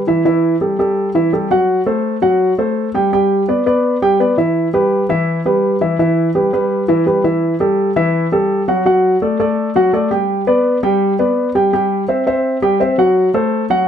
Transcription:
0.07 E3 E4 E5
0.25 E3 E4 E5
0.61 G3 G4 A4
0.79 G3 G4 A4
1.15 E3 E4 E5
1.33 G3 G4 A4
1.51 F#3 F#4 F#5
1.86 A3 A4 C5
2.22 F#3 F#4 F#5
2.58 A3 A4 C5
2.94 G3 G4 G5
3.13 G3 G4 G5
3.48 B3 B4 D5
3.66 B3 B4 D5
4.02 G3 G4 G5
4.20 B3 B4 D5
4.38 E3 E4 E5
4.73 G3 G4 B4
5.09 E3 E4 E5
5.45 G3 G4 B4
5.81 E3 E4 E5
5.99 E3 E4 E5
6.35 G3 G4 B4
6.53 G3 G4 B4
6.88 E3 E4 E5
7.06 G3 G4 B4
7.24 E3 E4 E5
7.60 G3 G4 A4
7.96 E3 E4 E5
8.32 G3 G4 A4
8.68 F#3 F#4 F#5
8.86 F#3 F#4 F#5
9.22 A3 A4 D5
9.40 A3 A4 D5
9.75 F#3 F#4 F#5
9.93 A3 A4 D5
10.11 G3 G4 G5
10.47 B3 B4 D5
10.83 G3 G4 G5
11.19 B3 B4 D5
11.55 G3 G4 G5
11.73 G3 G4 G5
12.08 C4 C5 E5
12.27 C4 C5 E5
12.62 G3 G4 G5
12.80 C4 C5 E5
12.98 F#3 F#4 F#5
13.34 A3 A4 C5
13.70 F#3 F#4 F#5

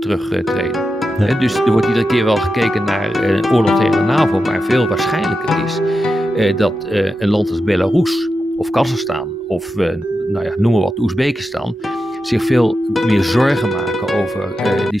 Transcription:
Already playing: E4
0.44 B3 F#4
0.74 C#4
1.02 E4
1.30 F#4
1.52 G4
1.83 F#4
2.07 E4 F#4
2.36 G4
2.62 F#4
2.88 E4
3.13 E4 F#4
3.44 G4
3.65 G3 E4 G4
3.93 F#4
4.18 E4
4.45 F#4
4.69 F#4
4.99 G4
5.24 F#4
5.48 E3 E4
5.74 G4
6.04 B3
6.28 F#4
7.33 E4
7.85 E4
8.91 F#4
10.02 G4
10.59 F#4
11.80 E4
11.84 G4
12.38 E4
12.96 B4
13.02 B4
13.10 B4
13.19 B4
13.28 B4
13.33 B4
13.40 B4
13.49 F#4 B4
13.57 B4
13.64 B4
13.71 B4
13.78 B4
13.87 B4
13.94 B4
14.08 C#5
14.58 B2 G4
14.65 B4
14.72 B4
14.79 B4
14.86 B4

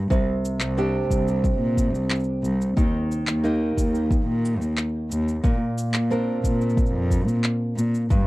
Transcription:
Already playing: A#3 D4 A#4
0.10 C2 C3, kick, shaker
0.45 shaker
0.60 C2, clap, shaker
0.77 C4 D4 G4, shaker
1.10 C2, kick, shaker
1.28 shaker
1.44 kick, shaker
1.60 A#2
1.77 kick, shaker
1.94 C2, shaker
2.10 clap, shaker
2.15 shaker
2.20 shaker
2.24 shaker
2.44 C2, shaker
2.61 shaker
2.77 D#2 D#3, kick, shaker
3.11 shaker
3.27 D#2, clap, shaker
3.44 A#3 D#4 G4, shaker
3.77 D#2, kick, shaker
3.95 shaker
4.11 kick, shaker
4.27 A#2
4.45 shaker
4.60 D#2, shaker
4.77 clap, shaker
5.10 D#2, shaker
5.28 shaker
5.44 A#2, kick, shaker
5.78 shaker
5.93 A#2, clap, shaker
6.10 C4 D4 A#4, shaker
6.44 A#2, kick, shaker
6.61 shaker
6.70 shaker
6.77 kick, shaker
6.86 shaker
6.94 F2
7.11 kick, shaker
7.27 A#2, shaker
7.44 clap, shaker
7.77 A#2, shaker
7.95 shaker
8.10 G2, kick, shaker

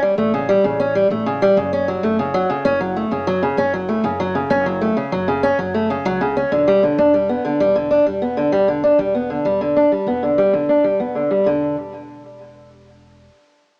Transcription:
0.02 G3
0.18 A1 A3
0.34 C#3
0.49 G3
0.64 A1 C#3
0.80 C#4
0.95 G3
1.10 A1 A3
1.26 C#3
1.42 G3
1.57 F#1 C#3
1.73 C#4
1.88 F#3
2.03 F#1 A3
2.19 C#3
2.34 F#3
2.50 C#3
2.65 F#1 C#4
2.80 F#3
2.96 A3
3.11 F#1 C#3
3.27 F#3
3.43 C#3
3.57 F#1 C#4
3.73 F#3
3.89 A3
4.04 F#1 C#3
4.20 F#3
4.35 C#3
4.50 F#1 C#4
4.66 F#3
4.81 A3
4.97 C#3
5.12 F#1 F#3
5.28 C#3
5.43 C#4
5.59 F#1 F#3
5.74 A3
5.90 C#3
6.05 C#2 F#3
6.21 C#3
6.37 C#4
6.52 E1 D3
6.68 G3
6.83 D3
6.98 E1 D4
7.14 G3
7.29 B3
7.45 D3
7.60 E1 G3
7.76 D3
7.91 D4
8.06 E1 G3
8.22 B3
8.37 D3
8.52 E1 G3
8.68 D3
8.84 D4
8.99 E1 G3
9.15 B3
9.30 D3
9.45 E1 G3
9.61 D3
9.76 D4
9.92 G3
10.07 E1 B3
10.23 D3
10.38 G3
10.53 E1 D3
10.69 D4
10.84 G3
11.00 E1 B3
11.15 D3
11.31 G3
11.46 E1 D3

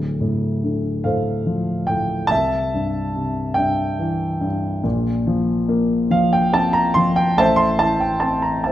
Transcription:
Already playing: D1 D2
0.21 A2
0.64 D3
1.04 A2 A4 C5 F5
1.46 F3
1.87 A2 G5
2.27 C2 E5 A5
2.74 G2
3.16 C3
3.54 G2 G5
3.58 E5
3.99 E3
4.41 G2
4.84 A#1 A#2
5.27 F3
5.68 A#3
6.11 F3 F5
6.33 G5
6.52 C4 A5
6.73 A#5
6.94 F3 C6
7.16 G5
7.38 A1 A2 C5 E5 A5
7.56 C6
7.79 E3 A5
8.00 G5
8.20 C4 A5
8.42 A#5
8.64 E3 C5 E5 A5

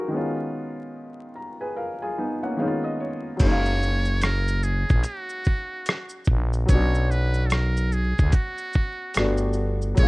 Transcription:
Already playing: D#4 F4 F#4 G#4 A#4
0.08 D#3 G#3
0.12 B3 C#4
0.16 F4
1.35 A#5
1.61 G#4 B4 G#5
1.76 A#4 F5
2.02 F4 G#4 G#5
2.18 B3 D#4
2.43 A#3 C#4 F#5
2.57 D#3 G#3 B3 C#4 F5
2.61 D#4
2.67 F4
2.84 D#5
3.00 C#5
3.37 F#3 G#3, kick, closed hi-hat, crash, shaker
3.41 F#1 A#3 C#4 C#5
3.45 D#4
3.51 F5
3.66 shaker
3.83 shaker
4.05 shaker
4.21 A#4, cross-stick, closed hi-hat, shaker
4.48 shaker
4.63 G#4, shaker
4.89 A#1, kick, shaker
5.04 F#4, closed hi-hat, shaker
5.29 shaker
5.45 kick, shaker
5.86 cross-stick, closed hi-hat, shaker
6.09 shaker
6.25 A#1, kick, shaker
6.53 shaker
6.66 B1 F#3 B3 C#5, kick, closed hi-hat, shaker
6.70 C#4 D4
6.74 F#4
6.95 shaker
7.11 B4, shaker
7.34 shaker
7.46 A4, closed hi-hat, shaker
7.52 A#4, cross-stick
7.77 shaker
7.92 G#4, shaker
8.18 D2, kick, shaker
8.32 F#4, kick, closed hi-hat, shaker
8.58 shaker
8.73 kick, shaker
9.14 G1 G3 A3 B3 D4, cross-stick, closed hi-hat, shaker
9.19 F#4
9.37 shaker
9.53 shaker
9.82 shaker
9.95 A#1 F#3 G#3, kick, closed hi-hat, shaker
9.99 A#2 C#4 C#5
10.03 F5

